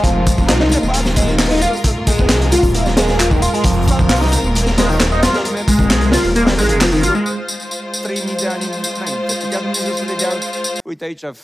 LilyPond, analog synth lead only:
\new Staff \with { instrumentName = "Analog synth lead" } { \clef bass \time 4/4 \key f \minor \tempo 4 = 133 f4 f'16 ees'16 r4 aes16 ees16 r16 ees'16 f'16 r16 | r8 aes4 f'16 r16 bes16 r16 aes8 f16 ees16 f'16 aes16 | f4 f'16 ees'16 r4 aes16 ees16 r16 ees'16 f'16 r16 | r8 aes4 f'16 r16 bes16 r16 aes8 f16 ees16 f'16 aes16 |
r1 | r1 | }